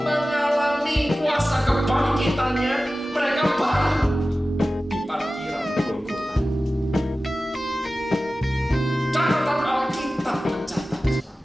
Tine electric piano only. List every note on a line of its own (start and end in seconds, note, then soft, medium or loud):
0.00 1.63 A#3 medium
0.00 1.64 C4 medium
0.00 1.64 E4 medium
0.00 1.65 A#4 medium
1.67 3.98 B3 medium
1.67 3.98 D4 medium
1.67 3.98 F4 medium
1.67 3.99 A#4 medium
4.01 6.32 A3 medium
4.01 6.32 C4 medium
4.01 6.33 D#4 medium
4.01 6.33 G#4 medium
6.35 8.65 A#3 medium
6.35 8.66 D#4 medium
6.35 8.66 E4 medium
6.35 8.67 G4 medium
8.69 11.00 A#3 medium
8.69 11.00 D#4 medium
8.69 11.01 E4 medium
8.69 11.01 G4 medium
11.03 11.21 A#3 medium
11.03 11.21 D#4 medium
11.03 11.21 E4 medium
11.03 11.21 G4 medium